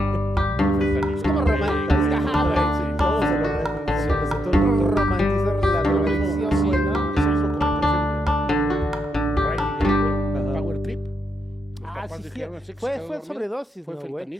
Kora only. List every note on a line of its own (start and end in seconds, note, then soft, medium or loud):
0.00 0.58 G2 medium
0.00 1.95 G3 medium
0.00 0.72 D4 medium
0.00 0.24 G4 medium
0.37 1.68 G4 medium
0.59 1.23 G2 medium
0.81 1.53 B4 medium
1.24 1.95 G2 medium
1.47 2.66 C5 medium
1.69 3.10 G4 medium
1.90 3.20 D3 medium
2.34 2.56 D4 medium
2.56 3.00 D4 medium
3.00 4.68 D4 medium
3.22 3.86 D3 medium
3.44 4.16 F#4 medium
3.88 4.59 D3 medium
4.10 4.97 G4 medium
4.53 5.83 G2 medium
4.97 5.63 G4 medium
5.19 7.22 G3 medium
5.63 6.94 G4 medium
5.85 6.50 G2 medium
6.07 6.79 B4 medium
6.51 7.22 G2 medium
6.73 7.92 C5 medium
6.95 8.36 G4 medium
7.16 8.48 D3 medium
7.61 7.82 D4 medium
7.82 8.27 D4 medium
8.27 9.58 D4 medium
8.49 9.13 D3 medium
8.70 9.43 F#4 medium
9.14 9.86 D3 medium
9.37 9.88 G4 medium
9.59 11.27 D4 medium
9.81 13.08 G2 medium
9.85 13.12 G3 medium
9.89 13.16 G4 medium